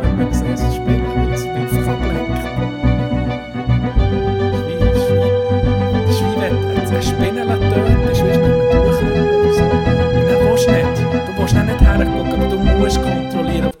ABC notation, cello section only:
X:1
M:7/8
L:1/16
Q:1/4=107
K:Bphr
V:1 name="Cello section" clef=bass
B,, B,, B,, B,, B,, z B,, B,, B,, B,, z B,, B,, B,, | B,, B,, B,, B,, B,, z B,, B,, B,, B,, z B,, B,, B,, | G,, G,, G,, G,, G,, z G,, G,, G,, G,, z G,, G,, G,, | G,, G,, G,, G,, G,, z G,, G,, G,, G,, z G,, G,, G,, |
E,, E,, E,, E,, E,, z E,, E,, E,, E,, z E,, E,, E,, | E,, E,, E,, E,, E,, z E,, E,, E,, E,, z E,, E,, E,, | C,, C,, C,, C,, C,, z C,, C,, C,, C,, z C,, C,, C,, |]